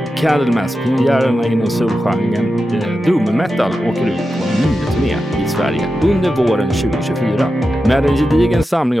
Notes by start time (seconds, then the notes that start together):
Already playing: E3 G3 C4 G4 C5, downlifter
0.06 C3, closed hi-hat
0.29 C4 A#4 A#5, closed hi-hat
0.52 C3, closed hi-hat
0.75 A4 C5 A5, closed hi-hat
0.86 closed hi-hat
0.98 A#2 D3 A#3 F4 A#4 A#5, closed hi-hat
1.20 D3 A4 A5, closed hi-hat
1.43 A#2 A#4 A#5, closed hi-hat
1.66 F3 A4 A5, closed hi-hat
1.89 A#2 A#4 A#5, clap, closed hi-hat
2.12 A#3 A#4 A#5, closed hi-hat
2.35 A#2, closed hi-hat
2.58 C4, closed hi-hat
2.69 closed hi-hat
2.81 C3 F3 G3 A3 A4 A5, closed hi-hat
3.04 G3, closed hi-hat
3.26 F3 E4 E5, closed hi-hat
3.49 A3 D4 D5, closed hi-hat
3.72 F3, clap, closed hi-hat, reverse cymbal
3.95 C4 C5, closed hi-hat
4.18 F3 D4 D5, snare, closed hi-hat
4.24 snare
4.30 snare
4.35 snare
4.41 C4 F4 C5, snare, closed hi-hat
4.47 snare
4.53 snare
4.58 snare
4.64 D1 D3 A3 C4 F4 A4 A5, kick, closed hi-hat, crash, downlifter
4.87 D2 F3 G4 G5, kick, closed hi-hat
5.10 D3 A4 A5, closed hi-hat
5.33 D1 A3 G4 G5, closed hi-hat
5.56 D3 A4 A5, clap, closed hi-hat
5.78 F1 C4 A4 A5, closed hi-hat
6.01 D1 D3, kick, closed hi-hat
6.24 D4, closed hi-hat
6.36 closed hi-hat
6.47 C3 E3 G3 C4 G4 G5, closed hi-hat
6.70 C2 E3, kick, closed hi-hat
6.93 C3 D4 D5, closed hi-hat
7.16 G3 C4 C5, closed hi-hat
7.39 C3, clap, closed hi-hat
7.62 C2 C4 A#4 A#5, kick, closed hi-hat
7.73 cross-stick
7.85 C2 C3, kick, closed hi-hat
8.07 C2 A4 C5 A5, cross-stick, closed hi-hat, open hi-hat
8.19 closed hi-hat
8.30 A#1 A#2 D3 A#3 C4 F4 A#4 A#5, kick, closed hi-hat
8.53 A#1 D3 A4 A5, kick, closed hi-hat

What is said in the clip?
Candlemass, pionjärerna inom subgenren eh, doom metal, åker ut på en miniturné i Sverige under våren 2024. Med en gedigen samling